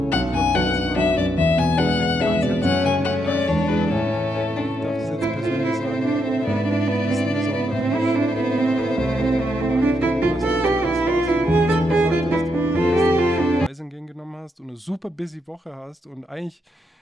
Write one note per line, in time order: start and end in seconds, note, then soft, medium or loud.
0.00 0.15 C#2 medium
0.00 0.15 C#3 soft
0.00 0.16 C#4 soft
0.00 0.15 E4 soft
0.00 0.15 A4 soft
0.12 1.34 B1 medium
0.12 0.20 F#5 medium
0.33 0.67 F#2 soft
0.33 0.56 G#5 medium
0.54 0.86 F#3 medium
0.54 0.86 D4 medium
0.54 0.73 F#4 soft
0.54 0.73 B4 soft
0.54 0.96 F#5 medium
0.76 1.09 D4 soft
0.95 1.27 F#3 medium
0.95 1.27 D4 medium
0.95 1.15 F#4 soft
0.95 1.15 B4 soft
0.95 1.17 E5 medium
1.18 1.38 F#2 soft
1.18 1.26 D5 medium
1.38 2.60 E2 medium
1.38 1.60 E5 medium
1.58 1.92 B2 soft
1.58 1.79 G#5 medium
1.78 2.10 G#3 medium
1.78 2.10 D4 medium
1.78 1.98 G#4 soft
1.78 1.98 B4 soft
1.78 2.23 F#5 medium
1.99 2.33 D4 soft
2.21 2.53 G#3 medium
2.21 2.52 D4 medium
2.21 2.40 G#4 soft
2.21 2.40 B4 soft
2.21 2.44 E5 medium
2.42 2.64 B2 soft
2.42 2.63 D5 medium
2.63 3.45 F#2 medium
2.63 3.02 A3 medium
2.63 3.02 C#4 medium
2.63 2.84 F#5 medium
2.85 3.18 C#3 soft
2.85 2.93 G#5 medium
3.05 3.48 A3 medium
3.05 3.49 C#4 medium
3.05 3.24 A4 soft
3.05 3.13 F#5 medium
3.26 3.48 C#4 soft
3.26 3.49 D5 medium
3.46 3.90 E2 soft
3.46 3.92 G#3 soft
3.46 3.92 D4 soft
3.46 3.69 C#5 medium
3.68 3.89 E4 soft
3.68 3.89 G#4 soft
3.68 3.89 B4 medium
3.89 5.18 A2 soft
3.89 5.01 A3 soft
3.89 4.30 C#4 soft
3.89 4.76 A4 medium
4.14 4.48 E3 soft
4.34 4.42 C#4 medium
4.34 4.55 E4 soft
4.34 4.55 A4 soft
4.56 4.92 C#4 soft
4.56 4.64 D4 soft
4.77 5.19 C#4 soft
4.77 4.99 E4 soft
4.77 4.99 A4 soft
5.01 5.22 E3 soft
5.20 5.43 A2 soft
5.20 5.30 E4 medium
5.20 6.43 C5 soft
5.20 7.69 E5 soft
5.42 5.82 C4 soft
5.42 5.82 E4 soft
5.42 5.63 F4 medium
5.42 5.82 A4 soft
5.64 5.72 E4 medium
5.84 6.04 C4 soft
5.84 6.23 C4 soft
5.84 6.23 E4 soft
5.84 6.24 A4 soft
6.05 6.24 D4 medium
6.25 6.45 C4 medium
6.25 6.45 C4 soft
6.25 6.46 E4 soft
6.25 6.46 A4 soft
6.46 6.68 G#2 soft
6.46 6.67 B3 medium
6.46 7.68 D5 soft
6.68 6.89 D4 medium
6.68 7.06 D4 soft
6.68 7.06 E4 soft
6.68 7.06 B4 soft
6.87 7.11 B3 medium
7.10 7.31 C4 medium
7.10 7.48 D4 soft
7.10 7.48 E4 soft
7.10 7.49 B4 soft
7.31 7.52 D4 medium
7.52 7.62 B3 medium
7.52 7.71 D4 soft
7.52 7.71 E4 soft
7.52 7.71 B4 soft
7.72 7.93 A2 soft
7.72 7.96 C4 medium
7.72 10.19 C5 medium
7.72 10.19 E5 soft
7.94 8.31 C4 soft
7.94 8.32 E4 soft
7.94 8.17 E4 medium
7.94 8.32 A4 soft
8.15 8.35 D4 medium
8.35 8.59 B3 medium
8.35 8.73 C4 soft
8.35 8.73 E4 soft
8.35 8.73 A4 soft
8.58 8.79 C4 medium
8.77 8.98 B3 medium
8.77 8.96 C4 soft
8.77 8.96 E4 soft
8.77 8.97 A4 soft
8.97 9.18 C2 medium
8.97 9.21 A3 medium
9.18 9.56 C4 soft
9.18 9.41 C4 medium
9.18 9.57 E4 soft
9.18 9.57 A4 soft
9.40 9.62 A3 medium
9.60 9.98 C4 soft
9.60 9.81 C4 medium
9.60 9.98 E4 soft
9.60 9.99 A4 soft
9.81 9.89 D4 medium
10.01 10.21 C4 soft
10.01 10.09 E4 medium
10.01 10.21 E4 soft
10.01 10.21 A4 soft
10.22 10.43 B1 medium
10.22 10.30 F4 medium
10.42 10.82 D4 soft
10.42 10.82 F4 soft
10.42 10.65 A4 medium
10.42 10.82 B4 soft
10.64 10.86 G4 medium
10.64 10.96 B4 medium
10.64 10.97 D5 soft
10.84 11.23 D4 soft
10.84 11.08 E4 medium
10.84 11.23 F4 soft
10.84 11.24 B4 soft
11.06 11.29 F4 medium
11.06 11.39 B4 medium
11.06 11.39 D5 medium
11.27 11.46 D4 soft
11.27 11.47 E4 medium
11.27 11.46 F4 soft
11.27 11.47 B4 soft
11.48 11.69 E2 medium
11.48 11.68 G#4 medium
11.68 12.07 D4 soft
11.68 12.08 E4 soft
11.68 11.77 A4 medium
11.68 12.07 B4 soft
11.90 12.10 G#4 medium
11.90 12.22 B4 medium
11.90 12.22 D5 soft
12.11 12.49 D4 soft
12.11 12.50 E4 soft
12.11 12.19 F4 medium
12.11 12.50 B4 soft
12.31 12.39 E4 medium
12.31 12.65 B4 medium
12.31 12.65 D5 medium
12.53 12.77 D4 medium
12.53 12.73 D4 soft
12.53 12.73 E4 soft
12.53 12.73 B4 soft
12.74 12.95 F2 medium
12.74 12.95 F4 medium
12.74 13.15 A4 medium
12.74 13.15 C5 soft
12.96 13.35 C4 soft
12.96 13.20 G4 medium
12.96 13.35 A4 soft
13.18 13.41 F4 medium
13.18 13.62 A4 medium
13.18 13.63 C5 soft
13.39 13.59 C4 soft
13.39 13.62 D4 medium
13.39 13.59 A4 soft
13.60 13.66 E2 soft
13.60 13.66 C4 medium
13.60 13.66 G#4 soft
13.60 13.66 D5 soft